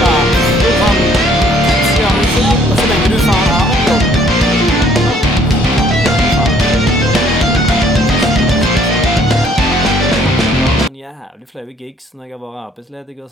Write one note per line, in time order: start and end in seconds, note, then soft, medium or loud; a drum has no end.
0.00 0.30 F4 medium
0.00 0.30 A#4 medium
0.06 0.32 D1 medium
0.06 0.60 A#2 medium
0.06 0.60 F3 loud
0.06 0.60 A#3 loud
0.06 kick loud
0.06 crash medium
0.33 0.59 D1 loud
0.33 0.60 A4 medium
0.33 0.62 C5 medium
0.33 kick medium
0.60 0.86 D1 medium
0.60 0.86 A#2 loud
0.60 0.87 F3 medium
0.60 0.88 A#3 loud
0.60 0.87 A#4 medium
0.60 0.89 D5 medium
0.60 kick loud
0.60 crash medium
0.87 1.14 D1 loud
0.87 1.13 A#2 medium
0.87 1.13 F3 medium
0.87 1.14 A#3 loud
0.87 1.14 C5 medium
0.87 1.17 D#5 medium
0.87 kick loud
1.15 1.41 D1 loud
1.15 1.68 D2 loud
1.15 1.69 A2 loud
1.15 1.69 D3 loud
1.15 1.94 D5 medium
1.15 1.93 F5 medium
1.15 kick loud
1.15 snare loud
1.15 crash medium
1.42 1.68 D1 loud
1.42 kick medium
1.68 1.95 C2 loud
1.68 1.96 D2 medium
1.68 1.97 A2 medium
1.68 1.98 D3 medium
1.68 kick medium
1.68 snare medium
1.96 2.22 D1 medium
1.96 2.23 D2 medium
1.96 2.23 A2 medium
1.96 2.23 D3 loud
1.96 kick loud
2.10 kick medium
2.23 2.36 D1 medium
2.23 2.37 D2 medium
2.23 2.37 A2 loud
2.23 kick loud
2.23 crash loud
2.23 crash medium
2.37 2.50 D1 medium
2.37 2.51 D2 medium
2.37 2.51 A2 medium
2.37 kick medium
2.51 2.76 D1 medium
2.51 2.73 D2 medium
2.51 2.73 A2 medium
2.51 kick medium
2.51 crash medium
2.78 3.04 E1 loud
2.78 3.05 E2 loud
2.78 3.05 B2 loud
2.78 3.05 E3 loud
2.78 snare loud
2.78 crash medium
3.05 3.18 D1 medium
3.05 3.19 D2 medium
3.05 3.19 A2 medium
3.05 kick loud
3.05 crash medium
3.18 3.32 D1 medium
3.18 3.31 D2 medium
3.18 3.31 A2 medium
3.18 3.32 A#4 medium
3.18 kick medium
3.32 3.46 D1 loud
3.32 3.45 D2 medium
3.32 3.45 A2 loud
3.32 3.41 A4 medium
3.32 kick loud
3.32 crash medium
3.40 3.50 D5 medium
3.46 3.59 D1 medium
3.46 3.58 D2 medium
3.46 3.59 A2 medium
3.46 3.59 F5 medium
3.46 kick medium
3.59 3.73 D1 medium
3.59 3.72 D2 medium
3.59 3.73 A2 medium
3.59 3.73 A5 loud
3.59 kick medium
3.59 crash medium
3.72 3.86 F1 medium
3.72 3.86 F2 medium
3.72 3.87 C3 loud
3.72 3.86 G5 medium
3.72 kick medium
3.87 4.00 D1 medium
3.87 3.99 D2 medium
3.87 4.00 A2 medium
3.87 4.01 F5 medium
3.87 snare loud
3.87 crash medium
4.00 4.13 D1 medium
4.00 4.14 D2 medium
4.00 4.14 A2 medium
4.00 4.14 D#5 medium
4.00 kick medium
4.14 4.27 D1 medium
4.14 4.28 D2 medium
4.14 4.28 A2 medium
4.14 4.28 D5 medium
4.14 kick medium
4.14 crash medium
4.28 4.66 A#1 loud
4.28 4.68 A#2 medium
4.28 4.68 F3 medium
4.28 4.69 A#3 loud
4.28 4.41 C5 medium
4.28 kick medium
4.41 4.50 D5 loud
4.41 kick loud
4.41 crash medium
4.51 4.60 A4 medium
4.61 4.69 F4 medium
4.68 4.82 A1 loud
4.68 4.82 A2 loud
4.68 4.82 E3 loud
4.68 4.82 D4 medium
4.68 kick loud
4.68 crash medium
4.82 5.08 D1 medium
4.82 5.04 D2 medium
4.82 5.05 A2 medium
4.82 4.96 D#4 medium
4.82 kick medium
4.96 5.09 F4 medium
4.96 snare loud
4.96 crash medium
5.10 5.18 A4 medium
5.23 5.36 D1 loud
5.23 5.36 D2 loud
5.23 5.37 A2 loud
5.23 kick loud
5.23 crash medium
5.37 5.50 D1 medium
5.37 5.50 D2 medium
5.37 5.50 A2 medium
5.37 kick medium
5.51 5.64 D1 medium
5.51 5.64 D2 medium
5.51 5.64 A2 medium
5.51 kick loud
5.51 crash medium
5.64 5.77 C2 loud
5.64 5.77 C3 loud
5.64 5.77 G3 loud
5.64 kick medium
5.77 6.03 D1 medium
5.77 5.99 D2 medium
5.77 6.00 A2 medium
5.77 5.91 G5 loud
5.77 kick medium
5.77 crash medium
5.92 6.06 E5 medium
6.04 6.18 D1 medium
6.04 6.17 D2 medium
6.04 6.18 A2 medium
6.04 6.47 F5 loud
6.04 snare loud
6.04 crash medium
6.18 6.31 E1 loud
6.18 6.31 E2 medium
6.18 6.32 B2 loud
6.18 kick loud
6.32 6.45 D1 medium
6.32 6.44 D2 medium
6.32 6.44 A2 medium
6.32 kick medium
6.32 crash medium
6.45 6.59 D1 medium
6.45 6.58 D2 medium
6.45 6.58 A2 medium
6.45 6.60 D#5 medium
6.45 kick medium
6.59 6.72 D1 medium
6.59 6.71 D2 loud
6.59 6.72 A2 loud
6.59 6.73 D5 medium
6.59 kick loud
6.59 crash medium
6.72 6.86 D1 medium
6.72 6.85 D2 medium
6.72 6.85 A2 medium
6.72 6.87 A#4 medium
6.72 kick medium
6.86 7.12 D1 medium
6.86 7.08 D2 medium
6.86 7.08 A2 medium
6.86 7.00 A4 medium
6.86 kick medium
6.86 crash medium
7.02 7.14 C5 medium
7.13 7.39 E1 loud
7.13 7.40 E2 medium
7.13 7.40 B2 loud
7.13 7.41 E3 loud
7.13 7.27 D5 medium
7.13 snare loud
7.13 crash medium
7.27 7.41 D#5 medium
7.41 7.54 D1 medium
7.41 7.54 D2 medium
7.41 7.55 A2 medium
7.41 7.56 F5 loud
7.41 kick medium
7.41 crash medium
7.55 7.67 D1 medium
7.55 7.69 D2 medium
7.55 7.68 A2 medium
7.55 7.68 F#5 loud
7.55 kick medium
7.68 7.81 D1 loud
7.68 7.81 D2 loud
7.68 7.82 A2 loud
7.68 7.82 F5 medium
7.68 kick loud
7.68 crash medium
7.82 7.95 D1 medium
7.82 7.95 D2 medium
7.82 7.95 A2 medium
7.82 7.95 D5 medium
7.82 kick medium
7.95 8.08 D1 medium
7.95 8.09 D2 medium
7.95 8.10 A2 medium
7.95 8.09 C5 loud
7.95 kick loud
7.95 crash medium
8.09 8.22 F1 medium
8.09 8.22 F2 medium
8.09 8.23 C3 loud
8.09 8.22 D#5 medium
8.09 kick medium
8.22 8.35 D1 medium
8.22 8.36 D2 medium
8.22 8.37 A2 medium
8.22 8.36 F5 loud
8.22 snare loud
8.22 crash medium
8.36 8.49 D1 medium
8.36 8.50 D2 medium
8.36 8.50 A2 medium
8.36 8.49 D#5 medium
8.36 kick medium
8.49 8.62 D1 medium
8.49 8.63 D2 medium
8.49 8.63 A2 medium
8.49 8.62 D5 loud
8.49 kick medium
8.49 crash medium
8.62 9.01 A#1 loud
8.62 9.03 A#2 medium
8.62 9.03 F3 medium
8.62 9.04 A#3 loud
8.62 8.76 C5 medium
8.62 kick medium
8.76 8.90 D5 medium
8.76 kick loud
8.76 crash medium
8.90 9.03 D#5 medium
9.04 9.17 A1 medium
9.04 9.17 A2 loud
9.04 9.17 E3 loud
9.04 9.18 F5 loud
9.04 kick loud
9.04 crash medium
9.17 9.43 D1 medium
9.17 9.40 D2 medium
9.17 9.40 A2 medium
9.17 9.31 F#5 loud
9.17 kick medium
9.31 9.44 F5 medium
9.31 snare loud
9.31 crash medium
9.45 9.58 G5 medium
9.58 9.83 F1 loud
9.58 9.85 F2 medium
9.58 9.85 C3 medium
9.58 9.85 F3 loud
9.58 9.71 A5 loud
9.58 kick loud
9.58 crash medium
9.72 9.85 F#5 medium
9.85 10.11 G1 loud
9.85 10.12 G2 loud
9.85 10.12 D3 loud
9.85 10.12 G3 loud
9.85 9.99 G5 loud
9.85 snare medium
10.01 10.08 D5 medium
10.12 10.25 F1 loud
10.12 10.25 F2 loud
10.12 10.25 C3 loud
10.12 snare medium
10.25 10.38 C2 medium
10.25 10.38 C3 medium
10.25 10.39 G3 loud
10.25 mid tom medium
10.39 10.51 D1 medium
10.39 10.52 D2 medium
10.39 10.52 A2 loud
10.39 snare medium
10.52 10.65 F1 loud
10.52 10.66 F2 medium
10.52 10.65 C3 loud
10.66 10.88 A#1 loud
10.66 10.88 A#2 loud
10.66 10.88 F3 medium
10.66 10.88 A#3 loud
10.66 floor tom loud
10.81 snare medium